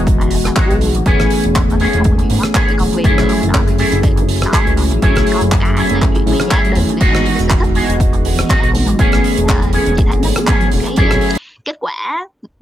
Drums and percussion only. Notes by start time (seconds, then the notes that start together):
0.07 kick, closed hi-hat
0.21 closed hi-hat
0.31 open hi-hat
0.45 cross-stick, closed hi-hat
0.56 kick, clap, closed hi-hat
0.71 closed hi-hat
0.81 open hi-hat
0.95 closed hi-hat
1.06 kick, closed hi-hat
1.20 cross-stick, closed hi-hat
1.30 open hi-hat
1.44 closed hi-hat
1.55 kick, clap, closed hi-hat
1.70 closed hi-hat
1.80 open hi-hat
1.93 closed hi-hat
2.04 kick, closed hi-hat
2.19 closed hi-hat
2.30 open hi-hat
2.43 cross-stick, closed hi-hat
2.55 kick, clap, closed hi-hat
2.68 closed hi-hat
2.79 open hi-hat
2.93 closed hi-hat
3.04 kick, closed hi-hat
3.18 cross-stick, closed hi-hat
3.29 open hi-hat
3.43 closed hi-hat
3.54 kick, clap, closed hi-hat
3.68 closed hi-hat
3.78 open hi-hat
3.92 closed hi-hat
4.03 kick, closed hi-hat
4.17 closed hi-hat
4.29 open hi-hat
4.42 cross-stick, closed hi-hat
4.53 kick, clap, closed hi-hat
4.67 closed hi-hat
4.77 open hi-hat
4.91 closed hi-hat
5.02 kick, closed hi-hat
5.16 cross-stick, closed hi-hat
5.27 open hi-hat
5.41 closed hi-hat
5.51 kick, clap, closed hi-hat
5.65 closed hi-hat
5.77 open hi-hat
5.90 closed hi-hat
6.02 kick, clap, closed hi-hat
6.15 closed hi-hat
6.27 open hi-hat
6.40 cross-stick, closed hi-hat
6.51 kick, clap, closed hi-hat
6.65 closed hi-hat
6.75 open hi-hat
6.89 closed hi-hat
7.00 kick, closed hi-hat, crash
7.15 cross-stick, closed hi-hat
7.26 open hi-hat
7.39 closed hi-hat
7.50 kick, clap, closed hi-hat
7.64 closed hi-hat
7.75 open hi-hat
7.90 closed hi-hat
8.00 kick, closed hi-hat
8.13 closed hi-hat
8.25 open hi-hat
8.39 cross-stick, closed hi-hat
8.49 kick, clap, closed hi-hat
8.63 closed hi-hat
8.75 open hi-hat
8.88 closed hi-hat
8.99 kick, closed hi-hat
9.12 cross-stick, closed hi-hat
9.24 open hi-hat
9.37 closed hi-hat
9.48 kick, clap, closed hi-hat
9.62 closed hi-hat
9.73 open hi-hat
9.86 closed hi-hat
9.98 kick, closed hi-hat
10.12 closed hi-hat
10.23 open hi-hat
10.36 cross-stick, closed hi-hat
10.47 kick, clap, closed hi-hat
10.61 closed hi-hat
10.71 open hi-hat
10.86 closed hi-hat
10.96 kick, closed hi-hat
11.11 cross-stick, closed hi-hat
11.21 open hi-hat